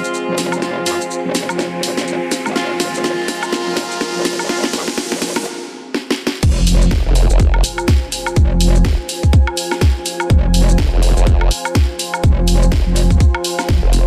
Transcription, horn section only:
0.00 0.60 G#3 medium
0.00 0.60 C4 medium
0.00 0.60 F4 medium
0.62 0.84 G#3 medium
0.62 0.84 C4 medium
0.62 0.84 F4 medium
0.87 1.03 G#3 medium
0.87 1.03 C4 medium
0.87 1.03 F4 loud
2.56 2.72 G#3 loud
2.56 2.72 C4 medium
2.56 2.72 F4 loud
2.80 4.47 G#3 medium
2.80 4.47 C4 medium
2.80 4.47 F4 medium
4.49 4.71 G#3 medium
4.49 4.71 C4 medium
4.49 4.71 F4 medium

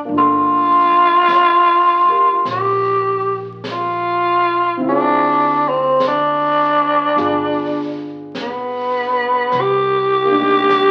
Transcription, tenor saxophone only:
0.18 2.45 F4 loud
2.51 3.44 G4 medium
3.72 4.81 F4 medium
4.89 5.70 D4 loud
5.69 6.03 C4 medium
6.08 8.16 D4 medium
8.42 9.62 B3 medium
9.61 10.91 G4 loud

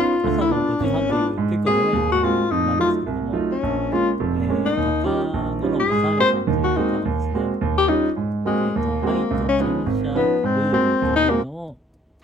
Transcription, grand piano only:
0.00 0.12 B3 medium
0.00 0.12 C#4 medium
0.00 0.12 D#4 soft
0.00 0.12 F4 medium
0.24 0.47 D2 medium
0.24 0.47 D3 medium
0.50 0.69 B3 soft
0.50 0.69 D4 soft
0.50 0.69 F4 medium
0.80 1.04 G#1 medium
1.09 1.26 B3 medium
1.09 1.26 D4 soft
1.09 1.26 F4 medium
1.38 1.61 G#2 medium
1.67 1.84 G#3 medium
1.67 1.84 A#3 soft
1.67 1.84 C4 soft
1.67 1.84 F#4 medium
1.93 2.17 D#2 medium
2.23 2.40 G#3 medium
2.23 2.40 A#3 soft
2.23 2.40 C4 soft
2.23 2.40 F#4 medium
2.51 2.74 F2 medium
2.79 2.96 F#3 medium
2.79 2.97 A3 soft
2.79 2.97 D#4 soft
2.79 2.97 F4 medium
3.06 3.30 C2 medium
3.32 3.51 F#3 soft
3.32 3.52 A3 soft
3.32 3.52 D#4 soft
3.32 3.52 F4 medium
3.63 3.87 A#1 medium
3.92 4.10 G#3 medium
3.92 4.10 A#3 soft
3.92 4.10 C#4 medium
4.20 4.44 F1 medium
4.20 4.44 F2 medium
4.49 4.66 G#3 medium
4.49 4.67 A#3 soft
4.49 4.67 C#4 medium
4.77 5.01 D#2 medium
5.06 5.23 G3 soft
5.06 5.23 C#4 soft
5.06 5.23 D#4 soft
5.06 5.24 F4 soft
5.34 5.58 A#1 medium
5.63 5.80 G3 medium
5.63 5.80 C#4 soft
5.63 5.80 D#4 soft
5.63 5.81 F4 medium
5.91 6.14 G#2 medium
6.19 6.36 G#3 soft
6.19 6.37 A#3 medium
6.19 6.37 C4 soft
6.19 6.37 F#4 medium
6.47 6.71 D#2 medium
6.47 6.71 D#3 medium
6.77 6.94 G#3 medium
6.77 6.94 A#3 medium
6.77 6.94 C4 soft
6.77 6.94 F#4 medium
7.05 7.29 D#2 medium
7.34 7.51 G#3 soft
7.34 7.51 A#3 soft
7.34 7.51 C4 soft
7.34 7.51 F#4 medium
7.61 7.85 D#2 medium
7.88 8.06 G3 soft
7.88 8.06 C#4 soft
7.88 8.06 D#4 soft
7.88 8.07 F4 medium
8.17 8.41 G#2 medium
8.45 8.64 G#3 soft
8.45 8.63 A#3 soft
8.45 8.64 C4 soft
8.45 8.64 F#4 medium
8.76 8.99 D#2 medium
9.02 9.20 G#3 medium
9.02 9.20 A#3 soft
9.02 9.21 C4 soft
9.02 9.21 F#4 medium
9.31 9.55 C#2 medium
9.59 9.77 F3 medium
9.59 9.77 B3 soft
9.59 9.78 C#4 soft
9.59 9.78 D#4 medium
9.86 10.11 G#1 medium
10.15 10.33 F3 medium
10.15 10.33 B3 soft
10.15 10.33 C#4 soft
10.15 10.34 D#4 medium
10.43 10.68 G#2 medium
10.72 10.90 G#3 medium
10.72 10.90 A#3 soft
10.72 10.90 C4 soft
10.72 10.91 F#4 medium
11.02 11.26 D#2 medium
11.29 11.45 G#3 soft
11.29 11.45 A#3 soft
11.29 11.45 C4 soft
11.29 11.45 F#4 medium

